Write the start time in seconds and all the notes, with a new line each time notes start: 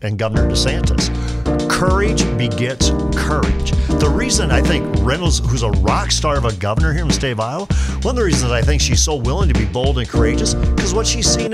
0.34 A#1 D3 F3 A#3 D4, kick, closed hi-hat
0.54 closed hi-hat
0.68 closed hi-hat
0.84 kick, closed hi-hat
0.98 snare, closed hi-hat
1.15 closed hi-hat
1.28 closed hi-hat
1.45 C2 D3 F3 A#3 D4, closed hi-hat
1.59 closed hi-hat
1.88 A#1, kick, closed hi-hat
2.05 D3 F3 A#3 D4, closed hi-hat
2.20 snare, closed hi-hat
2.51 closed hi-hat
2.70 closed hi-hat
2.80 C2 D#3 G3 A#3 D4, kick, closed hi-hat
2.99 closed hi-hat
3.12 closed hi-hat
3.30 closed hi-hat
3.43 snare, closed hi-hat
3.60 closed hi-hat
3.73 kick, closed hi-hat
3.89 D2 D#3 G3 A#3 D4, closed hi-hat
4.03 kick, closed hi-hat
4.34 C2, closed hi-hat
4.51 D#3 G3 A#3 D4, kick, closed hi-hat
4.65 snare, closed hi-hat
4.94 kick, closed hi-hat
5.14 closed hi-hat
5.26 A#1, kick, closed hi-hat
5.44 closed hi-hat
5.57 closed hi-hat
5.73 kick, closed hi-hat
5.88 snare, closed hi-hat
6.05 closed hi-hat
6.18 closed hi-hat
6.35 C2, closed hi-hat
6.49 closed hi-hat
6.77 A#1, kick, closed hi-hat
6.98 closed hi-hat
7.10 snare, closed hi-hat
7.41 closed hi-hat
7.59 closed hi-hat
7.70 C2, kick, closed hi-hat
7.89 snare, closed hi-hat
8.02 closed hi-hat
8.20 closed hi-hat
8.33 snare, closed hi-hat
8.49 closed hi-hat
8.62 kick, closed hi-hat
8.80 D2, closed hi-hat
8.92 kick, closed hi-hat
9.11 closed hi-hat
9.23 C2, closed hi-hat
9.41 kick, closed hi-hat
9.55 snare, closed hi-hat
9.74 closed hi-hat
9.84 kick, closed hi-hat
10.04 closed hi-hat
10.13 A#1 D3 F3 A#3 D4, kick, closed hi-hat
10.34 closed hi-hat
10.47 closed hi-hat
10.63 kick, closed hi-hat
10.78 snare, closed hi-hat
10.95 closed hi-hat
11.08 closed hi-hat
11.25 C2 D3 F3 A#3 D4, closed hi-hat
11.39 closed hi-hat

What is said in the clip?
and Governor DeSantis. Courage begets courage. The reason I think Reynolds, who's a rock star of a governor here in the state of Iowa, one of the reasons I think she's so willing to be bold and courageous, because what she's seen